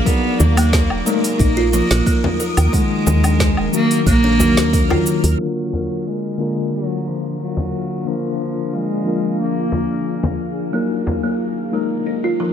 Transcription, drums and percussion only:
0.06 kick loud
0.06 open hi-hat soft
0.06 shaker soft
0.40 frame drum medium
0.40 shaker medium
0.57 open hi-hat medium
0.57 low woodblock medium
0.57 shaker soft
0.73 kick loud
0.73 snare medium
0.73 open hi-hat soft
0.73 shaker soft
0.90 low woodblock medium
1.07 shaker medium
1.24 open hi-hat medium
1.24 shaker soft
1.40 kick loud
1.40 open hi-hat soft
1.40 shaker soft
1.73 shaker medium
1.91 snare medium
1.91 open hi-hat medium
1.91 shaker soft
2.06 kick loud
2.06 open hi-hat soft
2.06 shaker soft
2.24 frame drum loud
2.40 shaker medium
2.57 open hi-hat medium
2.57 low woodblock medium
2.57 shaker soft
2.73 kick loud
2.73 open hi-hat soft
2.73 shaker soft
3.07 frame drum medium
3.07 shaker medium
3.24 open hi-hat medium
3.24 low woodblock medium
3.24 shaker soft
3.40 kick loud
3.40 snare medium
3.40 open hi-hat soft
3.40 shaker soft
3.57 low woodblock medium
3.73 shaker medium
3.91 open hi-hat medium
3.91 shaker soft
4.07 kick loud
4.07 open hi-hat soft
4.07 shaker soft
4.40 frame drum medium
4.40 shaker medium
4.57 snare medium
4.57 open hi-hat medium
4.57 shaker soft
4.73 kick loud
4.73 open hi-hat medium
4.73 shaker soft
4.91 frame drum medium
4.91 low woodblock medium
5.06 shaker medium
5.24 open hi-hat medium
5.24 shaker soft
5.73 frame drum medium
7.57 frame drum medium
9.72 frame drum medium
10.23 frame drum medium
11.07 frame drum medium

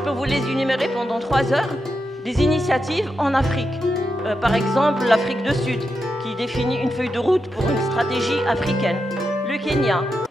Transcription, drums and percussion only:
0.00 darbuka tek medium
0.26 darbuka dum medium
0.78 darbuka tek medium
1.18 darbuka ka soft
1.30 darbuka dum medium
1.83 darbuka ka soft
2.35 darbuka dum medium
2.88 darbuka tek medium
3.28 darbuka ka soft
3.40 darbuka dum medium
3.93 darbuka ka soft
4.19 darbuka tek medium
4.44 darbuka dum medium
4.97 darbuka tek medium
5.36 darbuka ka soft
5.49 darbuka dum medium
5.62 darbuka ka soft
5.89 darbuka ka soft
6.54 darbuka dum medium
6.81 darbuka ka soft
7.07 darbuka tek medium
7.20 darbuka ka soft
7.59 darbuka dum medium
8.12 darbuka ka soft
8.38 darbuka tek medium
8.64 darbuka dum medium
9.17 darbuka tek medium
9.56 darbuka ka soft
9.70 darbuka dum medium
10.23 darbuka ka soft

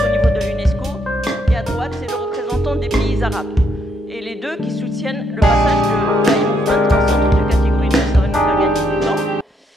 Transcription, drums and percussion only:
0.24 kick medium
0.41 closed hi-hat medium
0.65 kick medium
0.84 closed hi-hat medium
1.24 cross-stick loud
1.24 closed hi-hat medium
1.48 kick medium
1.66 closed hi-hat medium
1.92 cross-stick soft
2.09 closed hi-hat medium
2.33 cross-stick soft
2.50 closed hi-hat medium
2.91 cross-stick loud
2.91 closed hi-hat medium
3.32 closed hi-hat medium
3.57 kick medium
5.42 kick loud
5.42 crash medium
5.67 snare soft
5.84 closed hi-hat medium
6.25 finger snap loud
6.25 snare loud
6.25 closed hi-hat medium
6.66 closed hi-hat medium
6.90 kick medium
6.90 closed hi-hat medium
7.08 closed hi-hat loud
7.32 kick loud
7.51 closed hi-hat medium
7.91 finger snap medium
7.91 snare loud
7.91 closed hi-hat medium
8.15 kick medium
8.34 closed hi-hat medium
8.76 closed hi-hat medium
9.01 snare soft
9.17 closed hi-hat medium

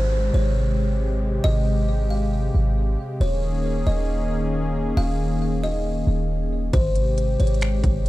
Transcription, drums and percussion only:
6.73 kick loud
6.73 closed hi-hat medium
6.95 closed hi-hat medium
7.18 closed hi-hat medium
7.40 closed hi-hat medium
7.47 closed hi-hat soft
7.54 closed hi-hat soft
7.61 finger snap loud
7.61 closed hi-hat medium
7.84 kick medium
7.84 closed hi-hat medium

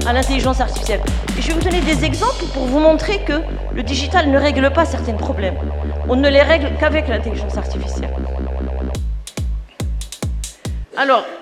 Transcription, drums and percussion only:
0.01 closed hi-hat medium
0.22 open hi-hat medium
0.44 kick loud
0.44 closed hi-hat medium
0.76 closed hi-hat medium
0.86 closed hi-hat medium
1.08 kick medium
1.08 snare medium
1.08 open hi-hat medium
1.29 snare loud
1.29 closed hi-hat medium
1.50 closed hi-hat medium
1.61 kick medium
1.61 closed hi-hat medium
1.71 snare medium
1.71 closed hi-hat medium
1.83 snare medium
1.93 open hi-hat loud
1.93 mid tom medium
2.04 mid tom medium
2.14 crash medium
8.95 kick medium
8.95 closed hi-hat medium
9.27 closed hi-hat soft
9.37 kick medium
9.37 closed hi-hat medium
9.80 kick medium
9.80 closed hi-hat medium
10.01 closed hi-hat soft
10.12 closed hi-hat soft
10.22 kick medium
10.22 closed hi-hat medium
10.44 open hi-hat medium
10.65 kick medium
10.65 closed hi-hat medium

